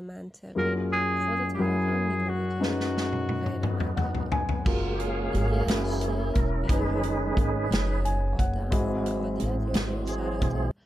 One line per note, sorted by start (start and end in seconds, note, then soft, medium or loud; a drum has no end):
0.55 1.55 F#1 soft
0.55 1.54 F#2 soft
0.55 1.58 A#3 soft
0.55 1.59 F4 soft
0.55 1.58 F#4 soft
0.55 1.59 G#4 soft
0.55 0.73 A#4 medium
0.93 1.49 G#4 medium
1.55 2.57 F#1 soft
1.55 2.58 C#4 soft
1.55 1.64 G4 soft
1.59 2.57 F#2 soft
1.59 2.61 E4 soft
1.59 2.62 F#4 soft
1.59 2.31 G#4 medium
1.59 2.62 A#4 soft
2.29 2.62 F#4 medium
2.60 4.61 F#1 soft
2.60 4.61 F#2 soft
2.60 4.61 C#4 soft
2.60 4.61 D#4 soft
2.60 4.61 G#4 soft
2.60 4.62 B4 soft
2.60 snare soft
2.65 3.95 F#4 medium
2.80 snare soft
2.97 snare soft
3.13 high tom soft
3.29 high tom soft
3.46 mid tom soft
3.63 4.62 B3 soft
3.63 4.29 D#4 soft
3.63 4.34 F#4 medium
3.63 mid tom medium
3.80 mid tom soft
3.96 4.29 F#5 soft
3.96 mid tom medium
4.15 floor tom medium
4.30 4.46 D#4 medium
4.30 4.63 G#5 soft
4.30 floor tom medium
4.49 floor tom medium
4.65 5.30 F#1 medium
4.65 5.64 F#3 soft
4.65 6.68 F#3 medium
4.65 5.64 G#3 soft
4.65 5.64 A#3 soft
4.65 4.93 F4 medium
4.65 5.68 F4 soft
4.65 5.68 F#4 soft
4.65 5.67 G#4 soft
4.65 5.68 G#4 soft
4.65 5.66 A#4 soft
4.65 5.68 A#4 medium
4.65 5.66 F5 medium
4.65 kick medium
4.65 crash medium
4.93 5.00 G4 medium
4.98 5.64 C#4 medium
4.98 5.64 G#4 medium
4.98 5.64 F5 medium
4.98 closed hi-hat soft
5.34 5.65 G#1 medium
5.34 closed hi-hat soft
5.65 6.31 F#1 medium
5.65 6.12 E3 soft
5.65 6.13 G#3 soft
5.65 6.68 C#4 soft
5.65 6.68 E4 medium
5.65 6.66 E4 soft
5.65 6.30 G#4 medium
5.65 6.68 A#4 soft
5.65 6.68 C#5 medium
5.65 closed hi-hat medium
5.70 6.14 A#3 soft
5.70 6.66 C#4 soft
5.70 6.70 E4 soft
5.70 6.71 F#4 soft
5.70 6.71 A#4 medium
5.70 snare medium
6.01 closed hi-hat soft
6.34 6.67 E1 medium
6.34 6.69 A#4 medium
6.34 kick medium
6.34 closed hi-hat soft
6.68 7.33 F#1 medium
6.68 7.66 D#3 soft
6.68 7.67 G#3 soft
6.68 7.67 C#4 soft
6.68 8.69 C#4 soft
6.68 8.71 D#4 medium
6.68 8.01 D#4 medium
6.68 8.69 D#4 soft
6.68 10.71 G#4 medium
6.68 8.01 G#4 medium
6.68 8.00 B4 medium
6.68 8.70 B4 medium
6.68 8.71 C#5 medium
6.68 kick medium
6.68 closed hi-hat medium
6.72 8.70 G#4 soft
6.72 8.70 B4 medium
7.03 closed hi-hat soft
7.37 7.68 G#1 medium
7.37 kick medium
7.37 closed hi-hat soft
7.71 8.35 F#1 medium
7.71 snare medium
7.71 closed hi-hat medium
8.05 8.36 G#5 medium
8.05 closed hi-hat soft
8.39 8.72 F#1 medium
8.39 8.70 F#5 medium
8.39 kick medium
8.39 closed hi-hat soft
8.70 9.36 G#1 medium
8.70 9.69 G#2 medium
8.70 10.71 E3 soft
8.70 10.71 F#3 soft
8.70 10.71 C4 medium
8.70 10.71 C4 soft
8.70 10.71 E4 medium
8.70 10.71 F#4 soft
8.70 10.71 G#4 medium
8.70 kick medium
8.70 closed hi-hat medium
8.75 10.71 E4 medium
8.75 10.71 F#4 medium
8.75 10.71 C5 medium
9.06 closed hi-hat soft
9.40 9.71 A1 medium
9.40 closed hi-hat soft
9.74 10.38 G#1 medium
9.74 snare medium
9.74 closed hi-hat medium
10.07 10.41 G#4 medium
10.07 closed hi-hat soft
10.41 10.71 B1 medium
10.41 10.71 G#4 medium
10.41 kick medium
10.41 closed hi-hat soft